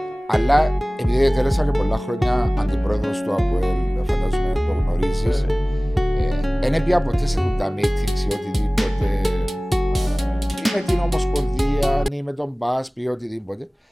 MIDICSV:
0, 0, Header, 1, 5, 480
1, 0, Start_track
1, 0, Key_signature, 3, "minor"
1, 0, Tempo, 468750
1, 349, Time_signature, 4, 2, 24, 8
1, 12371, End_track
2, 0, Start_track
2, 0, Title_t, "Nylon-string guitar"
2, 0, Program_c, 0, 24
2, 0, Note_on_c, 0, 66, 72
2, 321, Note_off_c, 0, 66, 0
2, 343, Note_on_c, 0, 68, 106
2, 551, Note_off_c, 0, 68, 0
2, 589, Note_on_c, 0, 66, 74
2, 794, Note_off_c, 0, 66, 0
2, 829, Note_on_c, 0, 68, 80
2, 1281, Note_off_c, 0, 68, 0
2, 1305, Note_on_c, 0, 69, 84
2, 1758, Note_off_c, 0, 69, 0
2, 1791, Note_on_c, 0, 69, 88
2, 2241, Note_off_c, 0, 69, 0
2, 2272, Note_on_c, 0, 66, 101
2, 2609, Note_off_c, 0, 66, 0
2, 2631, Note_on_c, 0, 62, 82
2, 2733, Note_off_c, 0, 62, 0
2, 2750, Note_on_c, 0, 61, 75
2, 3088, Note_off_c, 0, 61, 0
2, 3110, Note_on_c, 0, 61, 88
2, 3448, Note_off_c, 0, 61, 0
2, 3465, Note_on_c, 0, 65, 81
2, 3672, Note_off_c, 0, 65, 0
2, 3714, Note_on_c, 0, 66, 75
2, 4163, Note_off_c, 0, 66, 0
2, 4188, Note_on_c, 0, 68, 110
2, 4393, Note_off_c, 0, 68, 0
2, 4436, Note_on_c, 0, 66, 83
2, 4638, Note_off_c, 0, 66, 0
2, 4668, Note_on_c, 0, 68, 81
2, 5119, Note_off_c, 0, 68, 0
2, 5148, Note_on_c, 0, 69, 81
2, 5600, Note_off_c, 0, 69, 0
2, 5629, Note_on_c, 0, 69, 86
2, 6080, Note_off_c, 0, 69, 0
2, 6112, Note_on_c, 0, 66, 101
2, 6449, Note_off_c, 0, 66, 0
2, 6466, Note_on_c, 0, 62, 74
2, 6570, Note_off_c, 0, 62, 0
2, 6592, Note_on_c, 0, 61, 82
2, 6929, Note_off_c, 0, 61, 0
2, 6950, Note_on_c, 0, 61, 83
2, 7288, Note_off_c, 0, 61, 0
2, 7305, Note_on_c, 0, 65, 75
2, 7512, Note_off_c, 0, 65, 0
2, 7551, Note_on_c, 0, 66, 73
2, 8001, Note_off_c, 0, 66, 0
2, 8023, Note_on_c, 0, 68, 105
2, 8230, Note_off_c, 0, 68, 0
2, 8269, Note_on_c, 0, 66, 75
2, 8474, Note_off_c, 0, 66, 0
2, 8511, Note_on_c, 0, 68, 82
2, 8961, Note_off_c, 0, 68, 0
2, 8987, Note_on_c, 0, 69, 88
2, 9439, Note_off_c, 0, 69, 0
2, 9472, Note_on_c, 0, 69, 92
2, 9922, Note_off_c, 0, 69, 0
2, 9955, Note_on_c, 0, 66, 99
2, 10290, Note_off_c, 0, 66, 0
2, 10312, Note_on_c, 0, 62, 79
2, 10413, Note_off_c, 0, 62, 0
2, 10431, Note_on_c, 0, 61, 74
2, 10769, Note_off_c, 0, 61, 0
2, 10790, Note_on_c, 0, 61, 85
2, 11128, Note_off_c, 0, 61, 0
2, 11145, Note_on_c, 0, 65, 77
2, 11352, Note_off_c, 0, 65, 0
2, 11394, Note_on_c, 0, 66, 77
2, 11843, Note_off_c, 0, 66, 0
2, 11870, Note_on_c, 0, 68, 114
2, 12074, Note_off_c, 0, 68, 0
2, 12115, Note_on_c, 0, 66, 81
2, 12317, Note_off_c, 0, 66, 0
2, 12371, End_track
3, 0, Start_track
3, 0, Title_t, "Brass ensemble"
3, 0, Program_c, 1, 61
3, 0, Note_on_c, 1, 38, 79
3, 0, Note_on_c, 1, 50, 73
3, 0, Note_on_c, 1, 57, 70
3, 0, Note_on_c, 1, 66, 88
3, 176, Note_off_c, 1, 38, 0
3, 176, Note_off_c, 1, 50, 0
3, 176, Note_off_c, 1, 57, 0
3, 176, Note_off_c, 1, 66, 0
3, 350, Note_on_c, 1, 54, 78
3, 350, Note_on_c, 1, 57, 87
3, 350, Note_on_c, 1, 61, 73
3, 350, Note_on_c, 1, 80, 74
3, 2250, Note_off_c, 1, 80, 0
3, 2270, Note_on_c, 1, 66, 75
3, 4151, Note_off_c, 1, 54, 0
3, 4151, Note_off_c, 1, 57, 0
3, 4151, Note_off_c, 1, 61, 0
3, 4189, Note_on_c, 1, 57, 75
3, 4190, Note_on_c, 1, 50, 80
3, 7989, Note_off_c, 1, 66, 0
3, 7991, Note_off_c, 1, 50, 0
3, 7991, Note_off_c, 1, 57, 0
3, 8030, Note_on_c, 1, 54, 81
3, 8030, Note_on_c, 1, 61, 77
3, 8030, Note_on_c, 1, 80, 73
3, 11831, Note_off_c, 1, 54, 0
3, 11831, Note_off_c, 1, 61, 0
3, 11831, Note_off_c, 1, 80, 0
3, 11869, Note_on_c, 1, 50, 81
3, 11869, Note_on_c, 1, 57, 74
3, 11869, Note_on_c, 1, 66, 77
3, 12371, Note_off_c, 1, 50, 0
3, 12371, Note_off_c, 1, 57, 0
3, 12371, Note_off_c, 1, 66, 0
3, 12371, End_track
4, 0, Start_track
4, 0, Title_t, "808-style bass"
4, 0, Program_c, 2, 38
4, 348, Note_on_c, 2, 30, 113
4, 809, Note_off_c, 2, 30, 0
4, 1068, Note_on_c, 2, 30, 104
4, 1529, Note_off_c, 2, 30, 0
4, 1548, Note_on_c, 2, 30, 105
4, 2009, Note_off_c, 2, 30, 0
4, 2268, Note_on_c, 2, 30, 115
4, 2499, Note_off_c, 2, 30, 0
4, 2509, Note_on_c, 2, 30, 101
4, 2748, Note_on_c, 2, 33, 98
4, 2764, Note_off_c, 2, 30, 0
4, 3091, Note_off_c, 2, 33, 0
4, 3469, Note_on_c, 2, 30, 107
4, 4160, Note_off_c, 2, 30, 0
4, 4189, Note_on_c, 2, 26, 103
4, 4669, Note_on_c, 2, 38, 98
4, 4684, Note_off_c, 2, 26, 0
4, 4897, Note_off_c, 2, 38, 0
4, 4909, Note_on_c, 2, 26, 105
4, 5370, Note_off_c, 2, 26, 0
4, 5389, Note_on_c, 2, 30, 107
4, 6080, Note_off_c, 2, 30, 0
4, 6109, Note_on_c, 2, 26, 112
4, 6339, Note_off_c, 2, 26, 0
4, 6349, Note_on_c, 2, 25, 104
4, 7271, Note_off_c, 2, 25, 0
4, 7309, Note_on_c, 2, 26, 112
4, 7548, Note_on_c, 2, 42, 100
4, 7564, Note_off_c, 2, 26, 0
4, 7669, Note_on_c, 2, 26, 102
4, 7685, Note_off_c, 2, 42, 0
4, 7783, Note_off_c, 2, 26, 0
4, 8029, Note_on_c, 2, 30, 115
4, 8490, Note_off_c, 2, 30, 0
4, 8749, Note_on_c, 2, 30, 105
4, 9210, Note_off_c, 2, 30, 0
4, 9229, Note_on_c, 2, 30, 107
4, 9690, Note_off_c, 2, 30, 0
4, 9950, Note_on_c, 2, 30, 113
4, 10180, Note_off_c, 2, 30, 0
4, 10189, Note_on_c, 2, 30, 105
4, 10429, Note_on_c, 2, 33, 96
4, 10445, Note_off_c, 2, 30, 0
4, 10771, Note_off_c, 2, 33, 0
4, 11149, Note_on_c, 2, 30, 105
4, 11840, Note_off_c, 2, 30, 0
4, 11869, Note_on_c, 2, 26, 105
4, 12364, Note_off_c, 2, 26, 0
4, 12371, End_track
5, 0, Start_track
5, 0, Title_t, "Drums"
5, 8029, Note_on_c, 9, 42, 75
5, 8131, Note_off_c, 9, 42, 0
5, 8270, Note_on_c, 9, 42, 81
5, 8372, Note_off_c, 9, 42, 0
5, 8510, Note_on_c, 9, 42, 71
5, 8613, Note_off_c, 9, 42, 0
5, 8751, Note_on_c, 9, 42, 65
5, 8853, Note_off_c, 9, 42, 0
5, 8988, Note_on_c, 9, 42, 81
5, 8990, Note_on_c, 9, 38, 118
5, 9090, Note_off_c, 9, 42, 0
5, 9092, Note_off_c, 9, 38, 0
5, 9470, Note_on_c, 9, 42, 76
5, 9573, Note_off_c, 9, 42, 0
5, 9710, Note_on_c, 9, 42, 84
5, 9812, Note_off_c, 9, 42, 0
5, 9950, Note_on_c, 9, 42, 73
5, 10052, Note_off_c, 9, 42, 0
5, 10190, Note_on_c, 9, 46, 82
5, 10292, Note_off_c, 9, 46, 0
5, 10431, Note_on_c, 9, 42, 71
5, 10533, Note_off_c, 9, 42, 0
5, 10670, Note_on_c, 9, 42, 56
5, 10750, Note_off_c, 9, 42, 0
5, 10750, Note_on_c, 9, 42, 55
5, 10830, Note_off_c, 9, 42, 0
5, 10830, Note_on_c, 9, 42, 56
5, 10907, Note_off_c, 9, 42, 0
5, 10907, Note_on_c, 9, 42, 82
5, 10909, Note_on_c, 9, 38, 116
5, 11009, Note_off_c, 9, 42, 0
5, 11011, Note_off_c, 9, 38, 0
5, 11150, Note_on_c, 9, 42, 80
5, 11252, Note_off_c, 9, 42, 0
5, 11390, Note_on_c, 9, 42, 76
5, 11492, Note_off_c, 9, 42, 0
5, 11630, Note_on_c, 9, 42, 84
5, 11732, Note_off_c, 9, 42, 0
5, 11869, Note_on_c, 9, 42, 71
5, 11971, Note_off_c, 9, 42, 0
5, 12110, Note_on_c, 9, 42, 80
5, 12212, Note_off_c, 9, 42, 0
5, 12371, End_track
0, 0, End_of_file